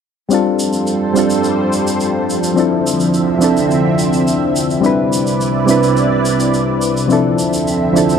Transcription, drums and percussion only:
0.31 shaker soft
0.59 shaker medium
0.73 shaker medium
0.87 shaker soft
1.16 shaker medium
1.30 shaker medium
1.44 shaker soft
1.73 shaker medium
1.87 shaker medium
2.00 shaker soft
2.30 shaker medium
2.43 shaker soft
2.57 shaker soft
2.87 shaker medium
3.00 shaker medium
3.14 shaker soft
3.41 shaker medium
3.57 shaker medium
3.71 shaker soft
3.99 shaker medium
4.13 shaker medium
4.27 shaker medium
4.56 shaker medium
4.70 shaker medium
4.84 shaker soft
5.13 shaker medium
5.27 shaker medium
5.41 shaker soft
5.68 shaker medium
5.83 shaker medium
5.97 shaker soft
6.25 shaker medium
6.40 shaker medium
6.54 shaker soft
6.82 shaker medium
6.97 shaker medium
7.10 shaker soft
7.39 shaker medium
7.53 shaker medium
7.67 shaker soft
7.96 shaker medium
8.09 shaker medium

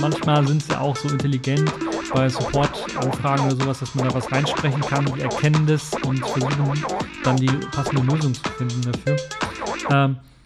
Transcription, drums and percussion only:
0.12 closed hi-hat medium
0.12 cabasa medium
0.23 kick loud
0.23 closed hi-hat medium
0.23 cabasa medium
0.36 closed hi-hat medium
0.36 closed hi-hat soft
0.36 cabasa soft
0.46 closed hi-hat medium
0.46 open hi-hat loud
0.60 snare soft
0.60 closed hi-hat medium
0.60 cabasa medium
0.71 kick loud
0.71 snare loud
0.71 clap loud
0.71 closed hi-hat medium
0.71 open hi-hat medium
0.71 cabasa medium
0.83 cabasa soft
0.95 closed hi-hat medium
0.95 open hi-hat loud
1.08 closed hi-hat medium
1.08 cabasa medium
1.19 kick loud
1.19 closed hi-hat medium
1.19 cabasa medium
1.33 snare soft
1.33 closed hi-hat soft
1.33 cabasa soft
1.44 closed hi-hat medium
1.44 open hi-hat loud
1.56 snare soft
1.56 closed hi-hat medium
1.56 cabasa medium
1.68 kick loud
1.68 snare loud
1.68 clap loud
1.68 closed hi-hat medium
1.68 cabasa medium
1.81 closed hi-hat medium
1.81 cabasa soft
1.92 closed hi-hat medium
1.92 open hi-hat loud
2.05 closed hi-hat medium
2.05 cabasa medium
2.16 kick loud
2.16 closed hi-hat medium
2.16 cabasa medium
2.29 closed hi-hat soft
2.29 cabasa soft
2.41 snare soft
2.41 closed hi-hat medium
2.41 open hi-hat loud
2.53 closed hi-hat medium
2.53 cabasa medium
2.65 kick loud
2.65 snare loud
2.65 clap loud
2.65 closed hi-hat medium
2.65 cabasa medium
2.78 cabasa soft
2.89 closed hi-hat medium
2.89 open hi-hat loud
3.02 closed hi-hat medium
3.02 cabasa medium
3.13 kick loud
3.13 closed hi-hat medium
3.13 cabasa medium
3.27 cabasa soft
3.37 closed hi-hat medium
3.37 open hi-hat loud
3.50 closed hi-hat medium
3.50 cabasa medium
3.61 kick loud
3.61 snare loud
3.61 clap loud
3.61 closed hi-hat medium
3.61 cabasa medium
3.74 closed hi-hat soft
3.74 cabasa soft
3.85 closed hi-hat medium
3.85 open hi-hat loud
3.98 closed hi-hat medium
3.98 cabasa medium
4.10 kick loud
4.10 closed hi-hat medium
4.10 cabasa medium
4.23 closed hi-hat soft
4.23 cabasa soft
4.34 closed hi-hat medium
4.34 open hi-hat loud
4.47 snare soft
4.47 closed hi-hat medium
4.47 cabasa medium
4.58 kick loud
4.58 snare loud
4.58 clap loud
4.58 closed hi-hat medium
4.58 open hi-hat medium
4.58 cabasa medium
4.71 cabasa soft
4.82 closed hi-hat medium
4.82 open hi-hat loud
4.96 closed hi-hat medium
4.96 cabasa medium
5.07 kick loud
5.07 closed hi-hat medium
5.07 cabasa medium
5.20 snare soft
5.20 closed hi-hat soft
5.20 cabasa soft
5.31 closed hi-hat medium
5.31 open hi-hat loud
5.44 snare medium
5.44 closed hi-hat medium
5.44 cabasa medium
5.55 kick loud
5.55 snare loud
5.55 clap loud
5.55 closed hi-hat medium
5.55 cabasa medium
5.68 closed hi-hat soft
5.68 cabasa soft
5.79 closed hi-hat medium
5.79 open hi-hat loud
5.92 closed hi-hat medium
5.92 cabasa medium
6.04 kick loud
6.04 closed hi-hat medium
6.04 cabasa medium
6.17 closed hi-hat soft
6.17 cabasa soft
6.27 snare soft
6.27 closed hi-hat medium
6.27 open hi-hat loud
6.41 closed hi-hat medium
6.41 cabasa medium
6.51 kick loud
6.51 snare loud
6.51 clap loud
6.51 closed hi-hat medium
6.51 cabasa medium
6.65 cabasa soft
6.75 closed hi-hat medium
6.75 open hi-hat loud
6.89 closed hi-hat medium
6.89 cabasa medium
7.00 kick loud
7.00 closed hi-hat medium
7.00 cabasa medium
7.14 cabasa soft
7.24 closed hi-hat medium
7.24 open hi-hat loud
7.37 closed hi-hat medium
7.37 cabasa medium
7.48 kick loud
7.48 snare loud
7.48 clap loud
7.48 closed hi-hat medium
7.48 cabasa medium
7.62 closed hi-hat soft
7.62 cabasa soft
7.72 closed hi-hat medium
7.72 open hi-hat loud
7.86 closed hi-hat medium
7.86 cabasa medium
7.96 kick loud
7.96 closed hi-hat medium
7.96 cabasa medium
8.10 closed hi-hat soft
8.10 closed hi-hat medium
8.10 cabasa soft
8.21 closed hi-hat medium
8.21 open hi-hat loud
8.34 snare medium
8.34 closed hi-hat medium
8.34 cabasa medium
8.45 kick loud
8.45 snare loud
8.45 clap loud
8.45 closed hi-hat medium
8.45 open hi-hat medium
8.45 cabasa medium
8.58 cabasa soft
8.69 closed hi-hat medium
8.69 open hi-hat loud
8.82 closed hi-hat medium
8.82 cabasa medium
8.93 kick loud
8.93 closed hi-hat medium
8.93 cabasa medium
9.06 snare soft
9.06 closed hi-hat soft
9.06 cabasa soft
9.18 closed hi-hat medium
9.18 open hi-hat loud
9.31 snare medium
9.31 closed hi-hat medium
9.31 cabasa medium
9.41 kick loud
9.41 snare loud
9.41 clap loud
9.41 closed hi-hat medium
9.41 cabasa medium
9.55 closed hi-hat medium
9.55 cabasa soft
9.66 closed hi-hat medium
9.66 open hi-hat loud
9.79 closed hi-hat medium
9.79 cabasa medium
9.90 kick loud
9.90 closed hi-hat medium
9.90 cabasa medium

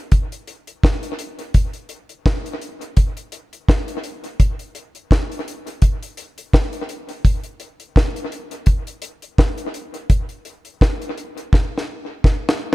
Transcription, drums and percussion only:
0.12 kick loud
0.12 closed hi-hat medium
0.32 closed hi-hat medium
0.47 closed hi-hat medium
0.67 closed hi-hat medium
0.84 kick loud
0.84 snare loud
1.03 closed hi-hat medium
1.19 closed hi-hat medium
1.39 closed hi-hat soft
1.54 kick loud
1.54 closed hi-hat loud
1.73 closed hi-hat medium
1.89 closed hi-hat medium
2.09 closed hi-hat medium
2.26 kick loud
2.26 snare loud
2.46 closed hi-hat medium
2.61 closed hi-hat medium
2.81 closed hi-hat medium
2.97 kick loud
2.97 closed hi-hat loud
3.17 closed hi-hat medium
3.32 closed hi-hat medium
3.53 closed hi-hat medium
3.69 kick loud
3.69 snare loud
3.88 closed hi-hat medium
4.04 closed hi-hat medium
4.24 closed hi-hat soft
4.40 kick loud
4.40 closed hi-hat loud
4.59 closed hi-hat medium
4.75 closed hi-hat medium
4.95 closed hi-hat medium
5.11 kick loud
5.11 snare loud
5.32 closed hi-hat medium
5.48 closed hi-hat medium
5.67 closed hi-hat soft
5.82 kick loud
5.82 closed hi-hat loud
6.03 closed hi-hat medium
6.17 closed hi-hat medium
6.38 closed hi-hat medium
6.53 kick loud
6.53 snare loud
6.73 closed hi-hat medium
6.89 closed hi-hat medium
7.09 closed hi-hat soft
7.25 kick loud
7.25 closed hi-hat loud
7.44 closed hi-hat medium
7.60 closed hi-hat medium
7.80 closed hi-hat medium
7.96 kick loud
7.96 snare loud
8.16 closed hi-hat medium
8.32 closed hi-hat medium
8.51 closed hi-hat medium
8.66 kick loud
8.66 closed hi-hat loud
8.87 closed hi-hat medium
9.02 closed hi-hat medium
9.22 closed hi-hat medium
9.38 kick loud
9.38 snare loud
9.58 closed hi-hat medium
9.74 closed hi-hat medium
9.94 closed hi-hat soft
10.10 kick loud
10.10 closed hi-hat loud
10.29 closed hi-hat soft
10.45 closed hi-hat medium
10.65 closed hi-hat medium
10.81 kick loud
10.81 snare loud
11.02 closed hi-hat medium
11.18 closed hi-hat medium
11.38 closed hi-hat medium
11.53 kick loud
11.53 snare medium
11.78 snare medium
12.24 kick loud
12.24 snare medium
12.49 snare loud

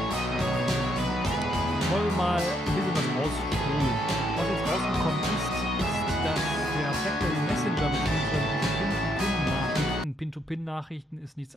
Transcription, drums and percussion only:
0.11 closed hi-hat loud
0.39 kick medium
0.39 closed hi-hat medium
0.53 closed hi-hat soft
0.68 snare loud
0.68 closed hi-hat loud
0.68 tambourine medium
0.82 closed hi-hat soft
0.96 closed hi-hat medium
1.25 kick loud
1.25 closed hi-hat loud
1.53 kick medium
1.53 closed hi-hat medium
1.67 closed hi-hat soft
1.81 snare loud
1.81 closed hi-hat loud
1.81 tambourine medium
2.10 closed hi-hat medium
2.38 closed hi-hat loud
2.66 kick loud
2.66 closed hi-hat medium
2.81 closed hi-hat soft
2.95 snare loud
2.95 closed hi-hat loud
2.95 tambourine medium
3.24 closed hi-hat medium
3.51 kick loud
3.51 closed hi-hat loud
3.80 kick medium
3.80 closed hi-hat medium
3.95 snare soft
4.08 snare loud
4.08 closed hi-hat loud
4.08 tambourine medium
4.36 closed hi-hat medium
4.65 closed hi-hat loud
4.94 kick medium
4.94 closed hi-hat medium
5.08 closed hi-hat soft
5.23 snare loud
5.23 closed hi-hat loud
5.23 tambourine medium
5.37 closed hi-hat medium
5.51 closed hi-hat medium
5.79 kick loud
5.79 closed hi-hat loud
6.08 kick medium
6.08 closed hi-hat medium
6.22 snare soft
6.22 closed hi-hat medium
6.36 snare loud
6.36 closed hi-hat loud
6.36 tambourine medium
6.64 closed hi-hat medium
6.93 closed hi-hat loud
7.21 kick loud
7.21 closed hi-hat medium
7.35 closed hi-hat soft
7.49 kick medium
7.49 tambourine medium
7.77 kick loud
7.92 snare loud
8.06 kick loud
8.06 crash loud
8.06 splash medium
8.34 kick medium
8.34 closed hi-hat medium
8.62 snare loud
8.62 closed hi-hat loud
8.62 tambourine loud
8.90 closed hi-hat medium
9.19 closed hi-hat loud
9.47 kick loud
9.47 closed hi-hat medium
9.61 closed hi-hat soft
9.75 snare loud
9.75 closed hi-hat loud
9.75 tambourine medium
9.89 closed hi-hat soft

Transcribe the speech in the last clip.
Ähm, wollen wir mal ein bisschen was ausholen. Was jetzt rausgekommen ist, ist, dass der BlackBerry Messenger beziehungsweise diese Pin-to-Pin-Nachrichten, Pin-to-Pin-Nachrichten ist nichts